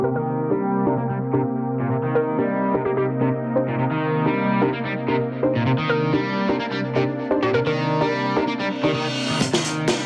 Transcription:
0.00 9.37 C3 medium
0.00 0.08 C3 medium
0.00 9.37 A#3 medium
0.00 1.90 G4 medium
0.00 0.12 A#4 medium
0.16 0.50 D#3 medium
0.16 0.23 A#4 medium
0.50 0.85 G3 medium
0.50 0.64 D4 medium
0.50 0.64 D#4 medium
0.50 0.64 G4 medium
0.50 0.64 A#4 medium
0.86 0.93 C3 medium
0.86 0.99 D4 medium
0.86 0.99 D#4 medium
0.86 0.99 G4 medium
0.86 0.99 A#4 loud
0.97 1.02 A#3 medium
1.09 1.17 G3 medium
1.33 1.40 C3 medium
1.33 1.54 D4 medium
1.33 1.54 D#4 medium
1.33 1.54 G4 medium
1.33 1.54 A#4 medium
1.80 1.87 A#2 medium
1.91 1.96 C3 medium
1.91 5.65 D#4 medium
2.04 2.37 D#3 medium
2.15 2.29 A#4 medium
2.38 2.73 G3 medium
2.38 2.52 D4 medium
2.38 2.52 D#4 medium
2.38 2.52 G4 medium
2.38 2.52 A#4 medium
2.74 2.81 C3 medium
2.74 2.87 D4 loud
2.74 2.87 D#4 medium
2.74 2.87 G4 medium
2.74 2.87 A#4 loud
2.85 2.90 A#3 medium
2.85 2.93 G4 medium
2.97 3.04 G3 medium
2.97 3.04 G4 medium
3.21 3.28 C3 medium
3.21 3.42 D4 medium
3.21 3.42 D#4 medium
3.21 3.42 G4 medium
3.21 3.42 A#4 medium
3.56 3.69 D4 medium
3.56 3.69 D#4 medium
3.56 3.69 G4 medium
3.56 3.69 C5 medium
3.68 3.75 A#2 medium
3.79 3.83 C3 medium
3.91 4.25 D#3 medium
4.26 4.60 G3 medium
4.26 4.39 D4 medium
4.26 4.39 D#4 medium
4.26 4.39 G4 medium
4.26 4.39 A#4 medium
4.61 4.68 C3 medium
4.61 4.74 D4 medium
4.61 4.74 D#4 medium
4.61 4.74 G4 medium
4.61 4.74 A#4 loud
4.73 4.77 A#3 medium
4.85 4.92 G3 medium
5.08 5.15 C3 medium
5.08 5.29 D4 medium
5.08 5.29 D#4 medium
5.08 5.29 G4 medium
5.08 5.29 A#4 medium
5.43 5.56 D4 medium
5.43 5.56 D#4 medium
5.43 5.56 G4 medium
5.43 5.56 C5 medium
5.55 5.62 A#2 medium
5.66 5.71 C3 medium
5.66 9.40 D4 medium
5.78 6.12 D#3 medium
5.90 6.03 A#4 medium
6.13 6.48 G3 medium
6.13 6.27 D4 medium
6.13 6.27 D#4 medium
6.13 6.27 G4 medium
6.13 6.27 A#4 medium
6.48 6.56 C3 medium
6.48 6.62 D4 medium
6.48 6.62 D#4 medium
6.48 6.62 G4 medium
6.48 6.62 A#4 loud
6.60 6.65 A#3 medium
6.72 6.79 G3 medium
6.96 7.03 C3 medium
6.96 7.17 D4 medium
6.96 7.17 D#4 medium
6.96 7.17 G4 medium
6.96 7.17 A#4 medium
7.31 7.44 D4 medium
7.31 7.44 D#4 medium
7.31 7.44 G4 medium
7.31 7.44 C5 medium
7.43 7.50 A#2 medium
7.43 7.52 G4 medium
7.54 7.59 C3 medium
7.54 7.62 A#4 medium
7.66 8.00 D#3 medium
7.66 7.74 A#4 medium
8.01 8.35 G3 medium
8.01 8.14 D4 medium
8.01 8.14 D#4 medium
8.01 8.14 G4 medium
8.01 8.14 A#4 medium
8.36 8.43 C3 medium
8.36 8.49 D4 medium
8.36 8.49 D#4 medium
8.36 8.49 G4 medium
8.36 8.49 A#4 loud
8.48 8.52 A#3 medium
8.48 reverse cymbal medium
8.60 8.67 G3 medium
8.83 8.90 D#3 medium
8.83 9.04 D4 medium
8.83 9.04 D#4 medium
8.83 9.04 G4 medium
8.83 9.04 A#4 medium
8.94 9.06 D#3 medium
9.30 9.37 D#3 medium
9.41 10.06 C3 medium
9.41 9.46 C3 medium
9.41 10.06 A#3 medium
9.41 10.06 D#4 medium
9.41 kick loud
9.41 closed hi-hat medium
9.41 riser medium
9.53 9.87 D#3 medium
9.53 snare soft
9.65 closed hi-hat medium
9.88 10.06 G3 medium
9.88 10.02 D4 medium
9.88 10.02 D#4 medium
9.88 10.02 G4 medium
9.88 10.02 A#4 medium
9.88 snare loud
9.88 closed hi-hat medium

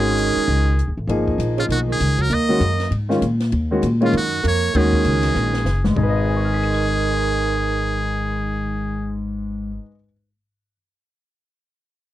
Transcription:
0.00 0.32 G#1 medium
0.00 0.71 D#3 medium
0.00 0.97 D#3 medium
0.00 0.71 G#3 medium
0.00 0.71 C#4 medium
0.00 0.72 F#4 medium
0.00 0.97 G#4 loud
0.18 closed hi-hat medium
0.36 muted upright bass stroke soft
0.48 0.86 C#2 medium
0.48 open hi-hat soft
0.79 closed hi-hat soft
0.88 0.97 D#2 medium
0.97 1.07 A1 medium
1.07 1.38 G#1 medium
1.07 1.93 F3 medium
1.07 1.93 A#3 medium
1.07 1.94 D#4 medium
1.07 1.94 G#4 medium
1.07 ride medium
1.28 kick soft
1.38 1.68 A#1 medium
1.38 hi-hat pedal medium
1.38 ride medium
1.58 1.63 C#3 medium
1.58 1.65 F4 medium
1.58 ride soft
1.69 1.99 B1 medium
1.69 1.78 D#3 medium
1.69 1.80 F#4 medium
1.69 ride medium
1.88 2.21 D#3 medium
1.92 2.23 G#4 medium
2.00 2.29 C#2 medium
2.00 hi-hat pedal medium
2.00 ride medium
2.19 2.32 F#3 medium
2.19 2.35 A#4 medium
2.19 kick soft
2.19 ride soft
2.30 2.60 D#2 medium
2.30 2.92 A#3 medium
2.30 2.93 D#5 medium
2.30 ride medium
2.49 2.60 D#3 medium
2.49 2.60 G#3 medium
2.49 2.60 C#4 medium
2.49 2.60 F#4 medium
2.60 2.90 F#2 medium
2.60 hi-hat pedal medium
2.60 ride medium
2.80 snare soft
2.80 ride soft
2.91 3.21 G#2 medium
2.91 ride medium
3.09 3.20 D#3 medium
3.09 3.20 G#3 medium
3.09 3.21 C#4 medium
3.09 3.21 F4 medium
3.09 snare soft
3.21 3.51 A#2 medium
3.21 hi-hat pedal medium
3.21 ride medium
3.40 snare soft
3.40 ride soft
3.52 3.82 D#2 medium
3.52 ride medium
3.71 3.82 D#3 medium
3.71 3.82 G#3 medium
3.71 3.82 C#4 medium
3.71 3.82 F#4 medium
3.82 4.12 A#2 medium
3.82 hi-hat pedal medium
3.82 ride medium
4.00 4.12 C#3 medium
4.00 4.12 D#3 medium
4.00 4.12 G#3 medium
4.00 4.12 C#4 medium
4.00 4.13 F4 medium
4.00 ride soft
4.05 4.14 F4 medium
4.12 4.43 F#2 medium
4.12 4.41 D#3 medium
4.12 ride medium
4.17 4.44 F#4 medium
4.43 4.74 F2 medium
4.43 4.75 A#3 medium
4.43 hi-hat pedal medium
4.43 ride medium
4.48 4.79 C#5 loud
4.74 5.04 D#2 medium
4.74 5.84 D#3 medium
4.74 5.59 D#3 medium
4.74 5.59 G#3 medium
4.74 5.59 C#4 medium
4.74 5.59 F#4 medium
4.74 5.86 G#4 medium
4.74 ride medium
4.93 kick medium
5.04 5.35 C#2 medium
5.04 hi-hat pedal medium
5.04 ride medium
5.23 snare soft
5.23 ride medium
5.35 5.64 A#1 medium
5.35 snare soft
5.54 snare medium
5.65 5.95 F#1 medium
5.65 snare medium
5.65 hi-hat pedal medium
5.84 9.69 G#2 medium
5.84 snare medium
5.90 9.75 G#3 medium
5.96 9.77 G#1 medium
5.96 9.16 D#3 medium
5.96 9.82 D#4 medium
5.96 9.17 G#4 medium
5.96 kick medium
5.96 floor tom medium
6.03 9.88 B4 medium
6.09 9.94 D#5 medium
6.29 9.87 G#5 soft
6.37 9.91 C#6 soft
6.45 9.95 F6 soft
6.54 10.00 B6 soft
6.63 10.04 D#7 soft
6.74 10.10 G#7 soft

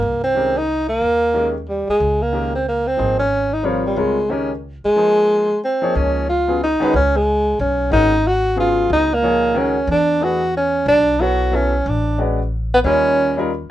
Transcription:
0.00 0.97 C2 medium
0.00 0.20 A#3 medium
0.24 0.59 C4 medium
0.35 0.54 D#3 soft
0.35 0.54 G#3 soft
0.35 0.55 C#4 soft
0.35 0.55 G4 medium
0.35 0.55 A#4 medium
0.58 0.88 D#4 loud
0.89 1.51 A#3 loud
1.01 1.84 D#2 medium
1.34 1.53 D#3 medium
1.34 1.53 G#3 medium
1.34 1.53 C#4 medium
1.34 1.53 G4 soft
1.34 1.54 A#4 medium
1.69 1.88 G3 medium
1.89 2.24 G#3 medium
1.89 muted upright bass stroke soft
2.00 2.95 C#2 medium
2.22 2.54 A#3 medium
2.33 2.52 D#3 medium
2.33 2.52 G#3 soft
2.33 2.52 C#4 soft
2.33 2.52 G4 soft
2.33 2.53 A#4 medium
2.55 2.66 C4 medium
2.68 2.89 A#3 medium
2.87 3.18 C4 medium
2.97 3.94 G#1 medium
2.97 3.17 F3 soft
2.97 3.17 A#3 soft
2.97 3.17 D#4 soft
2.97 3.17 G#4 medium
2.97 3.18 C5 medium
3.19 3.55 C#4 medium
3.53 3.67 D#4 medium
3.63 4.14 C3 medium
3.63 3.86 F3 medium
3.63 3.95 G3 medium
3.63 3.96 F4 medium
3.63 3.96 A#4 medium
3.63 3.96 C#5 medium
3.86 4.00 G3 medium
3.96 4.80 C#2 medium
3.96 4.16 G3 medium
3.96 4.33 G#3 medium
3.96 4.16 C4 medium
3.96 4.16 F4 medium
3.96 4.16 A#4 medium
3.96 4.17 C#5 medium
4.29 4.49 D#3 medium
4.29 4.49 G#3 medium
4.29 4.49 C#4 medium
4.29 4.52 C#4 medium
4.29 4.50 G4 medium
4.29 4.50 A#4 medium
4.84 5.58 G#3 loud
4.84 muted upright bass stroke soft
4.96 5.46 F3 medium
4.96 5.46 A#3 medium
4.96 5.46 D#4 medium
4.96 5.46 G#4 medium
4.96 5.47 C5 medium
5.65 5.98 C4 medium
5.82 6.25 F3 medium
5.82 6.25 A#3 medium
5.82 6.25 D#4 medium
5.82 6.25 G#4 medium
5.82 6.26 C#5 medium
5.95 6.78 C#2 medium
5.95 6.29 C#4 medium
6.29 6.59 F4 medium
6.47 6.59 C#3 medium
6.47 6.59 F#3 medium
6.47 6.59 B3 medium
6.47 6.60 F4 medium
6.47 6.60 G#4 medium
6.63 6.93 D#4 loud
6.80 6.92 D#3 medium
6.80 6.92 G#3 medium
6.80 6.92 C#4 medium
6.80 6.92 F#4 medium
6.80 6.93 B4 loud
6.80 muted upright bass stroke soft
6.94 7.55 C#2 medium
6.94 7.18 C#4 loud
7.16 7.60 G#3 medium
7.59 7.90 B1 medium
7.59 7.91 C#4 medium
7.91 8.86 G#1 medium
7.91 8.10 D#3 medium
7.91 8.11 G#3 medium
7.91 8.11 C#4 medium
7.91 8.28 D#4 loud
7.91 8.11 F#4 medium
7.91 8.11 A#4 medium
8.27 8.59 F#4 loud
8.56 9.06 C#3 medium
8.56 9.07 F#3 medium
8.56 9.07 B3 medium
8.56 9.07 F4 medium
8.56 8.89 F4 medium
8.56 9.07 G#4 medium
8.90 9.85 C#2 medium
8.90 9.15 D#4 loud
9.14 9.59 A#3 loud
9.22 9.55 A#2 medium
9.22 9.55 F3 medium
9.22 9.55 D#4 soft
9.22 9.55 G#4 medium
9.22 9.55 C#5 medium
9.54 9.74 D#3 medium
9.54 9.74 G#3 medium
9.54 9.75 C#4 medium
9.54 9.90 C#4 medium
9.54 9.75 F#4 medium
9.54 9.75 A#4 medium
9.87 10.83 E2 medium
9.87 10.25 D4 loud
10.20 10.40 E3 medium
10.20 10.40 A3 soft
10.20 10.40 D4 medium
10.20 10.56 F#4 medium
10.20 10.41 G#4 medium
10.20 10.41 B4 medium
10.57 10.87 C#4 medium
10.86 11.81 B1 medium
10.86 11.23 D4 loud
11.20 11.50 F#3 medium
11.20 11.51 B3 medium
11.20 11.51 E4 medium
11.20 11.57 F#4 medium
11.20 11.52 A4 medium
11.20 11.53 C#5 medium
11.51 11.71 F#3 medium
11.51 11.72 B3 medium
11.51 11.90 C#4 medium
11.51 11.72 E4 medium
11.51 11.72 A4 medium
11.51 11.72 E5 medium
11.86 12.81 A1 medium
11.86 12.20 D4 medium
12.18 12.37 G#3 medium
12.18 12.38 C#4 medium
12.18 12.38 F#4 medium
12.18 12.38 B4 medium
12.18 12.38 D5 medium
12.74 12.79 B3 loud
12.84 13.67 D#2 medium
12.84 13.34 G3 medium
12.84 13.34 C#4 medium
12.84 13.47 C#4 loud
12.84 13.35 D#4 medium
12.84 13.35 F4 medium
12.84 13.35 A#4 medium
13.37 13.49 G3 medium
13.37 13.49 C#4 medium
13.37 13.49 D#4 medium
13.37 13.49 F4 medium
13.37 13.50 A#4 medium

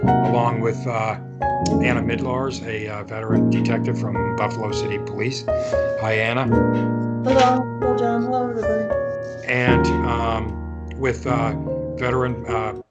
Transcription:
0.03 1.65 C3 soft
0.03 1.66 F#3 soft
0.03 1.66 A#3 soft
0.03 1.67 D#4 medium
0.03 1.35 A#4 medium
0.08 1.44 F#5 medium
1.41 2.46 C#5 medium
1.41 2.47 G#5 medium
1.61 3.29 F2 soft
1.61 3.30 D#3 soft
1.67 3.30 G#3 soft
1.67 3.33 A3 soft
1.72 3.31 C#4 medium
3.30 6.43 A#2 medium
3.30 6.49 F3 soft
3.30 6.48 G#3 soft
3.30 6.50 A#3 medium
3.30 6.51 C#4 soft
3.34 6.51 D#4 medium
4.15 4.63 A#4 medium
4.71 5.44 G#4 medium
5.48 5.72 D#5 medium
5.73 6.46 C#5 medium
6.45 9.65 A#2 medium
6.49 9.67 G#3 medium
6.49 9.68 B3 medium
6.49 7.26 A#4 medium
6.55 9.70 D4 medium
7.30 7.79 A#4 medium
7.82 8.57 G#4 medium
8.63 8.88 D5 medium
8.90 9.64 C#5 medium
9.67 12.82 D#2 medium
9.67 11.25 C#3 medium
9.67 12.82 F#3 medium
9.67 12.82 F4 medium
9.67 10.44 A#4 medium
11.27 12.82 C#3 soft
11.27 12.82 D#3 soft
11.27 12.82 D#4 soft
11.67 12.23 C5 soft
12.09 12.71 A#4 medium
12.49 12.82 F#4 soft

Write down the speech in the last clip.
along with uh, Anna Midlars, a uh, veteran detective from Buffalo City Police. Hi, Anna. Hello, hello, John. Hello, everybody. And um, with uh, veteran uh,